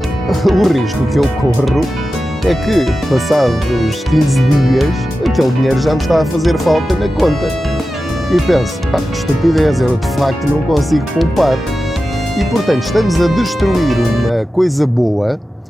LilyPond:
<<
  \new Staff \with { instrumentName = "Fiddle" } { \time 4/4 \key e \mixolydian \tempo 4 = 101 a'8 r2 r8 a'8 cis''8 | e''4 d''4 cis''8 b'8 b'8 a'8~ | a'8 r2 r8 gis'8 b'8 | e''4 d''4 cis''8 b'8 b'8 ais'8~ |
ais'8 r2 r8 ais'8 cis''8 | eis''4 dis''8 d''16 bis'4~ bis'16 d''4 | }
  \new Staff \with { instrumentName = "Clean electric guitar" } { \time 4/4 \key e \mixolydian <a dis' fis' b'>8 r16 <a dis' fis' cis''>16 r16 <a dis' fis' b'>16 r8 <a dis' fis' b'>16 r8 <a dis' fis' b'>16 r16 <a dis' fis' b'>16 r8 | <g d' fis' b'>8 r16 <g d' fis' b'>16 r16 <g d' fis' b'>16 r8 <g d' fis' b'>16 r8 <g d' fis' b'>16 r16 <g d' fis' b'>16 r8 | <a d' fis' b'>8 r16 <a d' fis' cis''>16 r16 <a d' fis' b'>16 r8 <gis d' e' b'>16 r8 <gis d' e' b'>16 r16 <gis d' e' b'>16 r8 | <cis' e' gis' cis''>8 r16 <cis' e' gis' cis''>16 r16 <cis' e' gis' cis''>16 r8 <cis' e' gis' cis''>16 r8 <cis' e' gis' cis''>16 r16 <cis' e' gis' cis''>16 r8 |
<cis' eis' gis' cis''>8 r16 <cis' eis' gis' dis''>16 r16 <cis' eis' gis' cis''>16 r4 <ais dis' g' cis''>16 r8 <ais dis' g' cis''>16 r8 | <bis dis' g' bis'>8 r16 <bis dis' g' bis'>16 r16 <bis dis' g' bis'>16 r8 <bis dis' g' bis'>16 r8 <bis dis' g' bis'>16 r16 <bis dis' g' bis'>16 r8 | }
  \new Staff \with { instrumentName = "Grand piano" } { \time 4/4 \key e \mixolydian << { r1 | r1 | r1 | r1 |
r4 cis''16 <c'' gis''>16 <ais' g''>16 <gis' eis''>8 r4. r16 | r1 | } \\ { <a b dis' fis' b'>8. <a b dis' fis' b'>8. <a b dis' fis' b'>8 <a b dis' fis' b'>8. <a b dis' fis' b'>8. <a b dis' fis' b'>8 | <g d' e' fis' b'>8. <g d' e' fis' b'>8. <g d' e' fis' b'>8 <g d' e' fis' b'>8. <g d' e' fis' b'>8. <g d' e' fis' b'>8 | <a b d' fis' b'>8. <a b d' fis' b'>8. <a b d' fis' a'>8 <gis b d' e' b'>8. <gis b d' e' gis'>8. <gis b d' e' b'>8 | <a cis' e' gis' cis''>8. <a cis' e' gis' b'>8. <a cis' e' gis' e''>8 <a cis' e' gis' e''>8. <a cis' e' gis' b'>8. <a cis' e' gis' e''>8 |
<ais cis' eis' gis' cis''>8. <ais cis' eis' gis' cis''>8. r8 <ais cis' dis' g' cis''>8. <ais cis' dis' g' c''>8. <ais cis' dis' g' cis''>8 | <gis bis dis' g' bis'>8. <gis bis dis' g' d''>8. <gis bis dis' g' bis'>8 <gis bis dis' g' bis'>8. <gis bis dis' g' dis''>8. <gis bis dis' g' bis'>8 | } >> }
  \new Staff \with { instrumentName = "Fretless electric bass" } { \clef bass \time 4/4 \key e \mixolydian b,,8. dis,16 r8 cis,8 r16 cis,16 r16 b,,16 b,,8 dis,8 | e,,8. g,,16 e,8 r16 e,16 r16 d,16 r16 d,16 b,,8 ais,,8 | b,,8. d,16 r8 b,,8 e,16 d,16 r16 d,16 e,8 gis,,8 | a,,8. cis,16 r8 b,,8 r16 b,,16 r16 a,,16 a,,8 a,,8 |
ais,,8. c,16 r8 ais,,8 dis,16 cis,16 r16 cis,16 ais,,8 g,,8 | gis,,8. bis,,16 r8 ais,,8 r16 ais,,16 r16 gis,,16 gis,,8 bis,,8 | }
  \new DrumStaff \with { instrumentName = "Drums" } \drummode { \time 4/4 <hh bd>8 hh16 bd16 <hh sn>8 hh8 <hh bd>8 hh16 bd16 <hh sn>8 hh8 | <hh bd>8 hh16 bd16 <hh sn>8 hh8 <hh bd>8 hh16 bd16 <hh sn>16 sn16 hh8 | <hh bd>8 hh16 bd16 <hh sn>8 hh16 sn16 <hh bd>8 hh16 bd16 <hh sn>8 <hh bd>8 | <hh bd>8 hh16 bd16 <hh sn>8 hh8 <hh bd>8 hh16 bd16 <hh sn>16 sn16 hh8 |
<hh bd>8 hh16 bd16 <hh sn>8 hh8 <hh bd>8 hh16 bd16 <hh sn>8 hh8 | <hh bd>16 sn16 hh16 bd16 <hh sn>8 hh8 <hh bd>8 hh16 bd16 <hh sn>16 sn16 hh8 | }
>>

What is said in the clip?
o risco que eu corro é que, passados 15 dias, aquele dinheiro já me está a fazer falta na conta. E penso, ah, que estupidez, eu de facto não consigo poupar. E portanto, estamos a destruir uma coisa boa,